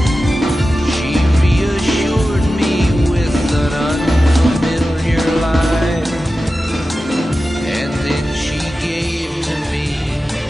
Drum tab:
HH |o-oxo-o-o-o-o-o-|o-o-o-o-o-o-o-o-|o-oxo-o-o-o-o-oo|o-o-o-o-ooo-oooo|
SD |----oo---o--ooo-|----o-------o-o-|----oo---o--oooo|o-o-o---ooo-oooo|
BD |o-o---o--------o|o------o-o-----o|o-o---o---------|-------o--------|

HH |o-oxo-o-o-o-o-o-|o-o-o-o-o-o-o-o-|
SD |-----o---o---oo-|--------o-------|
BD |----------------|----------------|